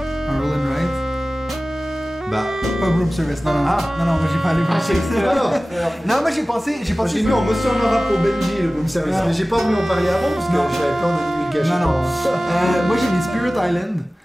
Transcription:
Already playing: F1 D#3 G#3 A#3 C4 G4
0.02 D#4
0.34 C2, brush sweep
0.39 C4
1.49 D#4, brush sweep, snare, hi-hat pedal
2.21 F#4
2.31 G4
2.62 A#1 G#3 A#3 C#4 F4 C5, brush sweep, snare
3.46 F4
3.78 C#4, brush sweep, snare, hi-hat pedal
4.16 F2
4.56 A#2
4.87 G3 A#3
4.93 D#2 C#4 D#4, brush sweep, snare
4.98 E4
6.09 A#4, brush sweep, snare, hi-hat pedal
6.69 G4
6.87 D#2
7.23 G#1 G#3 A#3 C4, brush sweep
7.28 D#4 F4
8.41 brush sweep, snare, hi-hat pedal
9.19 G1
9.55 D#2 G4, brush sweep, snare
10.37 F4
10.72 brush sweep, snare, hi-hat pedal
11.51 D#4
11.85 D2 F4, brush sweep
12.62 F3 G#3 C4 D4
12.67 F4
13.01 brush sweep, snare, hi-hat pedal

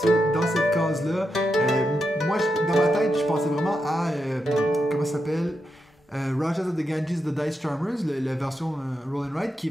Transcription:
Already playing: B4 D5 E5 G5
0.03 A2 A4
0.42 B4
0.56 D5
1.35 G3 G4
1.54 A4
1.68 E5
2.01 D5
2.20 B4
2.39 A4
2.56 A4
2.73 D3 D5
2.95 A3
3.15 D4
3.36 E4
3.58 A4
4.46 D3
4.51 A3
4.56 D4 D5

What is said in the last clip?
dans cette case-là. Euh, moi, dans ma tête, je pensais vraiment à. euh, comment ça s'appelle? Euh, Rajas of the Ganges The Dice Charmers, la version euh, Roll Write, qui est